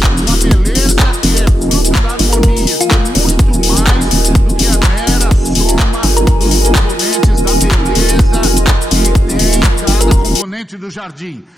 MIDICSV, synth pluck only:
0, 0, Header, 1, 2, 480
1, 0, Start_track
1, 0, Key_signature, -4, "minor"
1, 0, Tempo, 480000
1, 1472, Time_signature, 4, 2, 24, 8
1, 10424, End_track
2, 0, Start_track
2, 0, Title_t, "Synth pluck"
2, 0, Program_c, 0, 84
2, 2327, Note_on_c, 0, 70, 91
2, 2394, Note_off_c, 0, 70, 0
2, 2432, Note_on_c, 0, 70, 78
2, 2518, Note_off_c, 0, 70, 0
2, 2805, Note_on_c, 0, 65, 93
2, 2873, Note_off_c, 0, 65, 0
2, 2912, Note_on_c, 0, 65, 77
2, 2998, Note_off_c, 0, 65, 0
2, 6167, Note_on_c, 0, 70, 91
2, 6234, Note_off_c, 0, 70, 0
2, 6274, Note_on_c, 0, 70, 78
2, 6359, Note_off_c, 0, 70, 0
2, 10007, Note_on_c, 0, 70, 89
2, 10074, Note_off_c, 0, 70, 0
2, 10114, Note_on_c, 0, 70, 78
2, 10199, Note_off_c, 0, 70, 0
2, 10424, End_track
0, 0, End_of_file